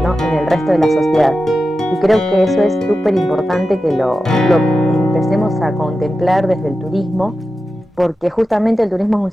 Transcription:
Already playing: B1 B2 D#3 F#3 B3 F#4 B4
0.19 D#3
0.50 D#4
0.83 A#4
1.14 F#4
1.47 A#4
1.79 F#4
2.13 F#3
2.47 C#4
2.81 B4
3.16 F#4
3.53 B4
3.90 F#4
4.25 B2 D#3
4.30 F#3 B3
4.35 D#4 B4

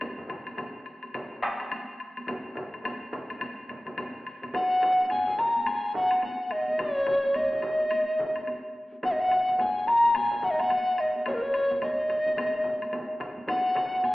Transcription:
0.01 taiko, taiko low-mid, taiko mid, taiko high, high woodblock
0.18 taiko low-mid, taiko mid
0.29 taiko low-mid, taiko mid, high woodblock
0.47 taiko high, high woodblock
0.58 taiko low-mid, taiko mid, taiko high, high woodblock
0.86 high woodblock
1.03 taiko high, high woodblock
1.14 taiko, taiko low-mid, taiko mid, taiko high, high woodblock
1.42 taiko rim, taiko, taiko high, high woodblock
1.60 taiko high, high woodblock
1.72 taiko high, high woodblock
2.00 high woodblock
2.17 taiko high, high woodblock
2.27 taiko, taiko low-mid, taiko mid, taiko high, high woodblock
2.56 taiko low-mid, taiko mid, high woodblock
2.74 taiko high, high woodblock
2.84 taiko low-mid, taiko mid, taiko high, high woodblock
3.13 taiko low-mid, taiko mid, high woodblock
3.30 taiko high, high woodblock
3.41 taiko low-mid, taiko mid, taiko high, high woodblock
3.69 taiko low-mid, taiko mid, taiko high, high woodblock
3.86 taiko low-mid, taiko mid, taiko high, high woodblock
3.97 taiko low-mid, taiko mid, taiko high, high woodblock
4.27 high woodblock
4.42 taiko low-mid, taiko mid, taiko high, high woodblock
4.54 F#5, taiko, taiko low-mid, taiko mid, taiko high, high woodblock
4.82 taiko low-mid, taiko mid, high woodblock
5.00 taiko high
5.10 G#5, taiko low-mid, taiko mid, taiko high, high woodblock
5.27 taiko low-mid, taiko mid
5.38 A#5, taiko low-mid, taiko mid, high woodblock
5.56 taiko high
5.66 G#5, taiko high, high woodblock
5.94 F#5, taiko low-mid, taiko mid
6.11 taiko high, high woodblock
6.22 F#5, taiko, taiko high, high woodblock
6.51 D#5, taiko, high woodblock
6.68 taiko high
6.78 C#5, taiko, taiko low-mid, taiko mid, taiko high, high woodblock
7.07 taiko low-mid, taiko mid, high woodblock
7.24 taiko high
7.34 D#5, taiko low-mid, taiko mid, taiko high, high woodblock
7.52 taiko low-mid, taiko mid
7.62 taiko low-mid, taiko mid, high woodblock
7.80 taiko high
7.91 taiko high, high woodblock
8.19 taiko low-mid, taiko mid
8.36 taiko high, high woodblock
8.47 taiko, taiko high, high woodblock
8.92 taiko high
9.03 F#5, taiko, taiko low-mid, taiko mid, taiko high, high woodblock
9.11 D#5
9.20 F#5
9.31 taiko low-mid, taiko mid, high woodblock
9.48 taiko low-mid, taiko mid, taiko high
9.59 G#5, taiko low-mid, taiko mid, taiko high, high woodblock
9.87 A#5, taiko low-mid, taiko mid, high woodblock
10.04 taiko low-mid, taiko mid, taiko high
10.14 G#5, taiko low-mid, taiko mid, taiko high, high woodblock
10.31 taiko low-mid, taiko mid
10.43 F#5, taiko low-mid, taiko mid
10.51 D#5
10.60 F#5, taiko high, high woodblock
10.70 taiko, taiko high, high woodblock
10.98 D#5, taiko, high woodblock
11.16 taiko high
11.26 C#5, taiko, taiko low-mid, taiko mid, taiko high, high woodblock
11.34 A#4
11.42 C#5
11.54 high woodblock
11.71 taiko low-mid, taiko mid, taiko high
11.81 D#5, taiko low-mid, taiko mid, taiko high, high woodblock
12.09 taiko low-mid, taiko mid, high woodblock
12.26 taiko low-mid, taiko mid, taiko high
12.37 taiko low-mid, taiko mid, taiko high, high woodblock
12.65 taiko low-mid, taiko mid, taiko high
12.82 taiko high, high woodblock
12.93 taiko low-mid, taiko mid, taiko high, high woodblock
13.20 taiko, taiko low-mid, taiko mid, high woodblock
13.37 taiko high
13.48 F#5, taiko, taiko low-mid, taiko mid, taiko high, high woodblock
13.75 taiko low-mid, taiko mid, high woodblock
13.93 taiko high
14.03 G#5, taiko low-mid, taiko mid, taiko high, high woodblock

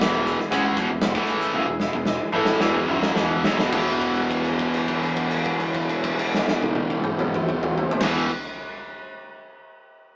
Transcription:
0.00 E1 E2 B2 E3 E4 G#4 B4 E5, snare, closed hi-hat
0.13 closed hi-hat
0.26 E4 G#4 B4 E5, closed hi-hat
0.40 muted overdriven electric guitar stroke, muted fingered electric bass stroke, muted distorted electric guitar stroke, snare
0.50 C#2 C#3 G#3 C#4 E4 G#4 B4 F#5, kick, closed hi-hat
0.77 E1 E2 B2 E4 G#4 B4 E5, kick, closed hi-hat
0.91 E1 E2 B2
1.01 E1 E2 B2 E4 G#4 B4 F#5, snare, closed hi-hat
1.15 A1 A2 E3 A3, kick, closed hi-hat
1.27 E4 G#4 B4 E5, closed hi-hat
1.41 closed hi-hat
1.53 F#1 F#2 C#3 E4 G#4 B4 E5, high tom
1.68 E1 E2 B2
1.79 E4 G#4 B4 E5, snare
1.93 E1 E2 B2, kick
2.05 E4 G#4 B4 E5, snare
2.32 A1 A2 E3 A3 E4 G#4 B4 E5, mid tom
2.45 snare
2.60 E1 E2 B2 E3 E4 G#4 B4 E5, snare
2.88 F#1 F#2 C#3 F#3 E4 G#4 B4 E5, mid tom
3.02 snare
3.16 E1 E2 B2 E3 E4 G#4 B4 E5 G#5, snare
3.43 B1 B2 F#3 E4 G#4 B4 E5, snare
3.58 E1 E2 B2, snare
3.70 E1 E2 B2 G#4 B4, kick, crash
3.74 E3 E5
4.01 kick, crash
4.16 crash
4.31 kick, crash
4.44 crash
4.59 kick, crash
4.74 crash
4.88 kick, crash
5.03 crash
5.16 kick, crash
5.31 crash
5.45 kick, crash
5.60 crash
5.74 kick, crash
5.89 crash
6.04 kick, crash
6.19 crash
6.35 snare
6.48 snare
6.62 high tom
6.75 high tom
6.90 high tom
7.04 mid tom
7.19 mid tom
7.34 mid tom
7.49 mid tom
7.63 mid tom
7.78 floor tom
7.91 floor tom
7.99 E1 E2 B2 G#4 B4, kick, snare, crash
8.03 E3 E5

